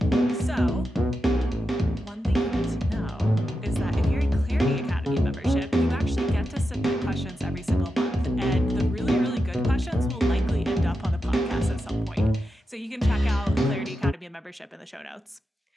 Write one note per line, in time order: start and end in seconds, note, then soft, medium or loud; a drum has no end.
0.01 0.09 B1 medium
0.01 kick loud
0.01 closed hi-hat medium
0.12 0.25 B2 loud
0.12 snare loud
0.12 closed hi-hat medium
0.30 snare medium
0.30 closed hi-hat medium
0.40 0.47 B2 soft
0.40 kick medium
0.40 closed hi-hat medium
0.57 0.65 B2 loud
0.57 kick medium
0.57 closed hi-hat medium
0.68 0.81 B1 medium
0.68 closed hi-hat medium
0.85 closed hi-hat soft
0.96 1.09 B2 loud
0.96 kick medium
0.96 closed hi-hat medium
1.13 closed hi-hat medium
1.24 1.45 B1 loud
1.24 snare loud
1.24 closed hi-hat medium
1.42 closed hi-hat medium
1.52 1.65 A1 medium
1.52 closed hi-hat medium
1.69 snare medium
1.69 closed hi-hat soft
1.80 1.93 A1 loud
1.80 kick loud
1.80 closed hi-hat medium
1.97 closed hi-hat soft
2.07 closed hi-hat medium
2.25 2.33 B1 loud
2.25 kick loud
2.25 closed hi-hat medium
2.35 2.43 A1 soft
2.35 snare loud
2.35 closed hi-hat medium
2.53 2.74 A1 medium
2.53 snare medium
2.53 closed hi-hat medium
2.64 closed hi-hat medium
2.81 kick medium
2.81 closed hi-hat medium
2.92 3.05 A1 loud
2.92 closed hi-hat medium
2.92 high tom medium
3.09 closed hi-hat soft
3.20 3.33 A2 loud
3.20 closed hi-hat medium
3.20 mid tom medium
3.37 closed hi-hat medium
3.37 mid tom medium
3.48 closed hi-hat medium
3.48 mid tom medium
3.66 3.74 A1 medium
3.66 closed hi-hat medium
3.76 3.90 A1 medium
3.76 closed hi-hat medium
3.76 floor tom medium
3.93 4.02 D2 medium
3.93 closed hi-hat medium
3.93 floor tom medium
4.04 4.38 C#2 loud
4.04 kick loud
4.04 closed hi-hat medium
4.21 closed hi-hat medium
4.32 kick medium
4.32 closed hi-hat medium
4.50 4.58 C#2 medium
4.50 closed hi-hat medium
4.60 4.73 C#3 loud
4.60 snare loud
4.60 closed hi-hat medium
4.78 closed hi-hat medium
4.89 4.96 C#3 soft
4.89 kick medium
4.89 closed hi-hat medium
5.06 5.14 C#3 loud
5.06 closed hi-hat medium
5.17 5.30 C#2 loud
5.17 kick loud
5.17 closed hi-hat medium
5.34 closed hi-hat medium
5.44 5.57 C#3 loud
5.44 kick medium
5.44 closed hi-hat medium
5.62 closed hi-hat medium
5.72 5.93 E2 medium
5.72 snare loud
5.72 closed hi-hat medium
5.90 closed hi-hat medium
6.00 6.14 C#2 medium
6.00 kick medium
6.00 closed hi-hat medium
6.18 snare medium
6.18 closed hi-hat medium
6.28 6.42 F#1 loud
6.28 kick loud
6.28 closed hi-hat medium
6.46 closed hi-hat medium
6.56 kick medium
6.56 closed hi-hat medium
6.74 6.82 G#1 medium
6.74 closed hi-hat medium
6.84 6.92 F#1 soft
6.84 snare loud
6.84 closed hi-hat medium
7.02 7.23 F#1 medium
7.02 closed hi-hat medium
7.13 closed hi-hat medium
7.29 closed hi-hat medium
7.41 7.54 F#1 medium
7.41 closed hi-hat medium
7.57 closed hi-hat medium
7.68 7.82 F#2 loud
7.68 kick medium
7.68 closed hi-hat medium
7.86 closed hi-hat medium
7.97 snare loud
7.97 closed hi-hat medium
8.14 kick medium
8.14 closed hi-hat medium
8.24 8.38 B1 medium
8.24 closed hi-hat medium
8.42 8.50 C2 loud
8.42 snare medium
8.42 closed hi-hat medium
8.52 8.87 B1 loud
8.52 kick loud
8.52 closed hi-hat medium
8.70 closed hi-hat medium
8.80 kick medium
8.80 closed hi-hat medium
8.98 9.07 B1 medium
8.98 closed hi-hat medium
9.08 9.22 B2 loud
9.08 snare loud
9.08 closed hi-hat medium
9.26 closed hi-hat medium
9.37 9.44 B2 soft
9.37 kick medium
9.37 closed hi-hat medium
9.54 9.62 B2 loud
9.54 closed hi-hat medium
9.65 9.78 B1 medium
9.65 kick loud
9.65 closed hi-hat medium
9.82 closed hi-hat medium
9.92 10.06 B2 loud
9.92 kick medium
9.92 closed hi-hat medium
10.10 closed hi-hat medium
10.21 10.42 B1 medium
10.21 snare loud
10.21 closed hi-hat medium
10.39 closed hi-hat medium
10.49 10.62 A1 loud
10.49 kick medium
10.49 closed hi-hat medium
10.66 snare medium
10.66 closed hi-hat soft
10.77 10.90 A1 loud
10.77 kick loud
10.77 closed hi-hat medium
10.95 closed hi-hat medium
11.05 kick medium
11.05 closed hi-hat medium
11.22 11.31 B1 medium
11.22 closed hi-hat medium
11.33 11.41 A1 soft
11.33 snare loud
11.33 closed hi-hat medium
11.51 11.72 A1 loud
11.51 snare medium
11.51 closed hi-hat medium
11.61 kick medium
11.61 open hi-hat medium
11.79 closed hi-hat medium
11.89 12.02 A1 loud
11.89 closed hi-hat medium
12.07 closed hi-hat medium
12.17 12.30 A2 loud
12.17 kick medium
12.17 closed hi-hat medium
12.34 closed hi-hat medium
13.01 13.36 C#2 loud
13.01 kick loud
13.01 closed hi-hat medium
13.01 crash loud
13.29 closed hi-hat medium
13.29 tambourine medium
13.47 13.55 C#2 loud
13.47 kick loud
13.47 closed hi-hat medium
13.57 13.71 C#3 loud
13.57 snare loud
13.57 closed hi-hat medium
13.57 tambourine loud
13.86 13.93 C#3 soft
13.86 closed hi-hat medium
13.86 tambourine medium
14.03 14.11 C#3 loud
14.03 kick loud
14.03 closed hi-hat medium